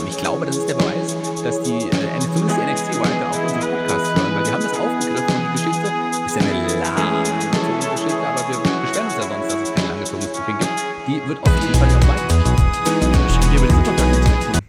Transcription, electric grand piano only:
0.00 2.45 E3 medium
0.00 2.45 G#3 medium
0.00 2.45 A3 medium
0.00 2.46 C#4 medium
0.00 2.46 G#4 medium
2.48 6.94 E3 medium
2.48 6.94 G#3 medium
2.48 6.94 B3 medium
2.48 6.95 G#4 medium
2.48 6.94 D#5 medium
6.96 10.89 E3 medium
6.96 10.89 G#3 medium
6.96 10.90 A3 medium
6.96 10.90 C#4 medium
6.96 10.90 G#4 medium
11.45 12.83 E3 medium
11.45 12.83 G#3 medium
11.45 12.83 B3 medium
11.45 12.83 D#4 medium
11.45 12.84 G#4 medium
12.85 13.67 E3 medium
12.85 13.67 G#3 medium
12.85 13.67 B3 medium
12.85 13.67 D#4 medium
12.85 13.68 G#4 loud
13.69 14.59 E3 medium
13.69 14.59 G#3 medium
13.69 14.59 B3 medium
13.69 14.59 D#4 medium
13.69 14.59 F#4 medium

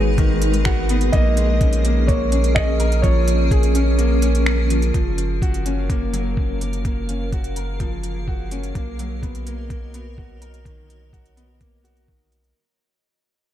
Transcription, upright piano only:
0.00 1.15 F#3 medium
0.00 1.15 G#3 loud
0.00 0.90 B3 loud
0.00 0.65 F#4 medium
0.00 0.17 G#4 medium
0.18 0.40 D#3 loud
0.65 0.88 F#4 loud
0.90 1.03 B3 loud
1.13 1.36 A#3 loud
1.37 1.60 G#3 medium
1.61 1.83 C#4 medium
1.85 2.07 A#3 medium
2.08 2.22 A#3 medium
2.32 2.55 C#4 medium
2.56 2.70 G#4 medium
2.80 3.02 A#4 medium
3.04 3.26 F3 loud
3.51 3.74 G#4 loud
3.75 3.88 C#4 loud
3.98 4.21 A#3 loud
4.23 4.36 C#4 loud
4.47 4.60 C#4 medium
4.71 4.93 F3 medium
4.94 5.17 F3 medium
5.42 5.64 F#4 medium
5.66 5.79 C#4 medium
5.90 6.12 A#3 loud
6.13 6.36 F#3 medium
6.37 6.60 C#4 medium
6.61 6.84 A#3 medium
6.86 6.99 A#3 medium
7.09 7.31 C#4 medium
7.33 7.46 F#4 medium
7.57 7.79 A#4 medium
7.80 8.03 F3 medium
8.28 8.50 F#4 medium
8.52 8.65 C#4 medium
8.75 8.98 A#3 medium
9.00 9.22 F#3 medium
9.23 9.45 B3 medium
9.46 9.69 A#3 medium
9.70 9.84 A#3 medium
9.94 10.17 B3 medium
10.18 10.32 F#4 medium
10.41 10.64 A#4 medium
10.65 10.88 D#3 medium
11.13 11.35 F#4 medium
11.36 11.50 B3 medium
11.60 11.83 A#3 medium
11.84 12.07 F#4 medium
12.08 12.31 D#3 medium

